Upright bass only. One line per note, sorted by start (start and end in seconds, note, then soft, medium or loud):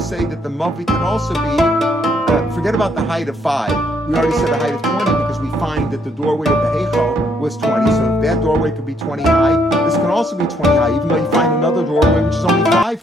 0.00 0.10 A1 medium
0.19 0.79 A2 medium
0.89 1.49 A1 medium
1.59 2.19 A2 medium
2.28 2.88 A1 medium
2.98 3.58 A2 medium
3.68 4.28 A1 medium
4.37 4.97 A2 medium
5.08 5.68 A1 medium
5.77 6.37 A2 medium
6.47 7.07 A1 medium
7.17 7.77 A2 medium
7.86 8.46 A1 medium
8.55 9.16 A2 medium
9.25 10.05 A2 medium
10.64 11.44 A2 medium
12.02 12.83 A2 loud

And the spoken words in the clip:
say that the Mavi could also be, uh, forget about the height of five, we already said a height of 20 because we find that the doorway of the Heichal was 20. So if that doorway could be 20 high, this can also be 20 high, even though you find another doorway which is only 5